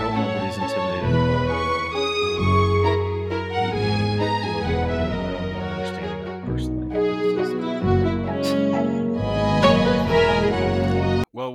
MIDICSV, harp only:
0, 0, Header, 1, 2, 480
1, 0, Start_track
1, 0, Tempo, 451807
1, 1110, Time_signature, 3, 2, 24, 8
1, 11938, End_track
2, 0, Start_track
2, 0, Title_t, "Harp"
2, 0, Program_c, 0, 46
2, 0, Note_on_c, 0, 45, 39
2, 0, Note_on_c, 0, 61, 35
2, 0, Note_on_c, 0, 64, 34
2, 0, Note_on_c, 0, 69, 37
2, 915, Note_on_c, 0, 40, 48
2, 950, Note_off_c, 0, 61, 0
2, 963, Note_on_c, 0, 61, 39
2, 1000, Note_off_c, 0, 64, 0
2, 1013, Note_on_c, 0, 64, 35
2, 1033, Note_off_c, 0, 45, 0
2, 1059, Note_on_c, 0, 68, 40
2, 1106, Note_off_c, 0, 69, 0
2, 2352, Note_on_c, 0, 42, 47
2, 2387, Note_off_c, 0, 61, 0
2, 2400, Note_on_c, 0, 61, 43
2, 2437, Note_off_c, 0, 64, 0
2, 2450, Note_on_c, 0, 64, 45
2, 2466, Note_off_c, 0, 40, 0
2, 2492, Note_on_c, 0, 70, 42
2, 2538, Note_off_c, 0, 68, 0
2, 3778, Note_on_c, 0, 44, 52
2, 3831, Note_on_c, 0, 59, 44
2, 3880, Note_on_c, 0, 63, 39
2, 3903, Note_off_c, 0, 42, 0
2, 3925, Note_on_c, 0, 71, 46
2, 3927, Note_off_c, 0, 61, 0
2, 3952, Note_off_c, 0, 64, 0
2, 3973, Note_off_c, 0, 70, 0
2, 4748, Note_on_c, 0, 40, 43
2, 4782, Note_off_c, 0, 59, 0
2, 4795, Note_on_c, 0, 59, 39
2, 4843, Note_on_c, 0, 68, 37
2, 4859, Note_off_c, 0, 44, 0
2, 4879, Note_off_c, 0, 71, 0
2, 4892, Note_on_c, 0, 71, 39
2, 4910, Note_off_c, 0, 63, 0
2, 5237, Note_on_c, 0, 42, 39
2, 5283, Note_on_c, 0, 54, 35
2, 5332, Note_on_c, 0, 66, 33
2, 5351, Note_off_c, 0, 40, 0
2, 5374, Note_off_c, 0, 59, 0
2, 5378, Note_on_c, 0, 70, 31
2, 5398, Note_off_c, 0, 68, 0
2, 5423, Note_off_c, 0, 71, 0
2, 6809, Note_off_c, 0, 42, 0
2, 6880, Note_off_c, 0, 70, 0
2, 6892, Note_on_c, 0, 47, 47
2, 7054, Note_on_c, 0, 63, 39
2, 7204, Note_on_c, 0, 59, 32
2, 7345, Note_off_c, 0, 54, 0
2, 7358, Note_on_c, 0, 54, 35
2, 7513, Note_off_c, 0, 63, 0
2, 7525, Note_on_c, 0, 63, 31
2, 7674, Note_off_c, 0, 54, 0
2, 7687, Note_on_c, 0, 54, 34
2, 7836, Note_off_c, 0, 59, 0
2, 7849, Note_on_c, 0, 59, 37
2, 7987, Note_off_c, 0, 54, 0
2, 7999, Note_on_c, 0, 54, 32
2, 8144, Note_off_c, 0, 59, 0
2, 8157, Note_on_c, 0, 59, 37
2, 8315, Note_on_c, 0, 42, 49
2, 8335, Note_off_c, 0, 59, 0
2, 8336, Note_off_c, 0, 63, 0
2, 8340, Note_off_c, 0, 47, 0
2, 8480, Note_on_c, 0, 64, 43
2, 8633, Note_on_c, 0, 49, 38
2, 8796, Note_on_c, 0, 56, 44
2, 8939, Note_off_c, 0, 64, 0
2, 8952, Note_on_c, 0, 64, 36
2, 9098, Note_off_c, 0, 56, 0
2, 9111, Note_on_c, 0, 56, 41
2, 9249, Note_off_c, 0, 49, 0
2, 9262, Note_on_c, 0, 49, 46
2, 9406, Note_off_c, 0, 56, 0
2, 9418, Note_on_c, 0, 56, 38
2, 9475, Note_off_c, 0, 66, 0
2, 9568, Note_off_c, 0, 49, 0
2, 9581, Note_on_c, 0, 49, 48
2, 9741, Note_on_c, 0, 44, 63
2, 9763, Note_off_c, 0, 49, 0
2, 9765, Note_off_c, 0, 42, 0
2, 9765, Note_off_c, 0, 54, 0
2, 9765, Note_off_c, 0, 64, 0
2, 9896, Note_on_c, 0, 63, 54
2, 10065, Note_on_c, 0, 51, 48
2, 10211, Note_off_c, 0, 56, 0
2, 10224, Note_on_c, 0, 56, 51
2, 10369, Note_off_c, 0, 63, 0
2, 10381, Note_on_c, 0, 63, 41
2, 10529, Note_off_c, 0, 56, 0
2, 10542, Note_on_c, 0, 56, 49
2, 10696, Note_on_c, 0, 40, 58
2, 10723, Note_off_c, 0, 44, 0
2, 10724, Note_off_c, 0, 63, 0
2, 10726, Note_off_c, 0, 51, 0
2, 10854, Note_on_c, 0, 59, 33
2, 11024, Note_on_c, 0, 64, 36
2, 11032, Note_on_c, 0, 68, 40
2, 11181, Note_on_c, 0, 42, 52
2, 11204, Note_off_c, 0, 59, 0
2, 11205, Note_off_c, 0, 40, 0
2, 11208, Note_off_c, 0, 56, 0
2, 11209, Note_off_c, 0, 64, 0
2, 11211, Note_off_c, 0, 68, 0
2, 11352, Note_on_c, 0, 61, 37
2, 11515, Note_on_c, 0, 49, 34
2, 11667, Note_on_c, 0, 58, 35
2, 11813, Note_off_c, 0, 61, 0
2, 11826, Note_on_c, 0, 61, 31
2, 11938, Note_off_c, 0, 42, 0
2, 11938, Note_off_c, 0, 49, 0
2, 11938, Note_off_c, 0, 58, 0
2, 11938, Note_off_c, 0, 61, 0
2, 11938, End_track
0, 0, End_of_file